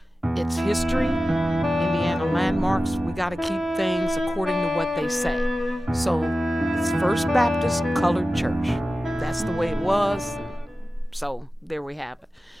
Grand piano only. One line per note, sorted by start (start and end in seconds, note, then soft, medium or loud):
0.23 1.60 E2 medium
0.95 2.30 G2 medium
1.29 3.05 E3 loud
1.61 1.98 E2 medium
2.00 2.67 E2 medium
2.31 3.03 G2 medium
2.69 3.04 E2 medium
5.87 7.24 E2 medium
6.60 7.94 G2 medium
6.93 8.69 E3 loud
7.26 7.63 E2 medium
7.64 8.32 E2 medium
7.96 8.68 G2 medium
8.33 8.69 E2 medium
8.68 10.09 B1 medium
9.40 10.79 A2 medium
9.76 11.52 D3 loud
10.10 10.42 B1 medium
10.44 11.16 B1 medium
10.80 11.51 A2 loud
11.18 11.52 B1 medium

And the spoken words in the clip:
It's history, Indiana landmarks. We got to keep things according to what they say. So it's First Baptist Colored Church. That's the way it was, and so there we have it.